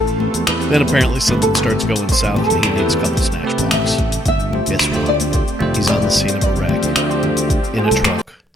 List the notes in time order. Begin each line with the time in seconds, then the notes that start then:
Already playing: A1 C3 A3 G4 A4
0.07 cabasa
0.17 A3 C4 G4 B4, high conga
0.34 E2, closed hi-hat, cabasa
0.47 E2 B4, finger snap, closed hi-hat, cabasa
0.58 A3 C4 G4 B4, cabasa
0.74 closed hi-hat
0.87 C5, closed hi-hat, high conga, cabasa
1.00 A3 C4 G4 C5, kick, closed hi-hat, cabasa
1.15 cabasa
1.27 G1 A3 C4 G4 B4, low conga
1.42 A4, closed hi-hat, cabasa
1.55 B4, finger snap, closed hi-hat, high conga, cabasa
1.68 A3 C4 G4 A4, cabasa
1.82 A1, closed hi-hat
1.96 closed hi-hat, cabasa
2.09 C5, kick, closed hi-hat, cabasa
2.24 A1, cabasa
2.35 A3 C4 G4 A4 B4, high conga, low conga
2.50 E2, closed hi-hat, cabasa
2.63 E2, finger snap, closed hi-hat, cabasa
2.76 A3 C4 G4 B4, cabasa
2.89 closed hi-hat, low conga
3.04 closed hi-hat, high conga, cabasa
3.16 A3 C4 G4 C5, kick, closed hi-hat, cabasa
3.32 cabasa
3.44 A3 C4 G4 B4
3.58 A1, closed hi-hat, cabasa
3.71 E5, finger snap, closed hi-hat, high conga, low conga, cabasa
3.84 A3 C4 G4 A4, cabasa
3.98 A1, kick, closed hi-hat
4.12 closed hi-hat, cabasa
4.25 G1 F3 C4 G4 E5, kick, closed hi-hat, cabasa
4.40 cabasa
4.51 A3 F4 G4 C5, high conga
4.66 D2, closed hi-hat, cabasa
4.79 D2, finger snap, closed hi-hat, cabasa
4.92 A3 F4 G4 C5, cabasa
5.06 D5, closed hi-hat
5.20 closed hi-hat, high conga, cabasa
5.32 A3 F4 G4 C5 D5, kick, closed hi-hat, cabasa
5.48 cabasa
5.59 F1 A3 F4 G4 C5, low conga
5.74 closed hi-hat, cabasa
5.87 D5, finger snap, closed hi-hat, high conga, cabasa
6.00 A3 F4 G4 B4, cabasa
6.15 G1, closed hi-hat
6.28 C5, closed hi-hat, cabasa
6.41 D5, kick, closed hi-hat, cabasa
6.56 G1, cabasa
6.67 A3 F4 G4 C5, high conga, low conga
6.83 D2, closed hi-hat, cabasa
6.96 D2, finger snap, closed hi-hat, cabasa
7.07 A3 F4 G4 C5, cabasa
7.23 closed hi-hat, low conga
7.37 closed hi-hat, high conga, cabasa
7.47 A3 F4 G4 D5, kick, closed hi-hat, cabasa
7.64 cabasa
7.75 A3 F4 G4 A4 C5
7.91 C2, closed hi-hat, cabasa
8.04 finger snap, closed hi-hat, high conga, low conga, cabasa
8.16 A3 F4 G4, cabasa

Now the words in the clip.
Then apparently something starts going south and he needs a couple snatch blocks. Guess what? He's on the scene of a wreck in a truck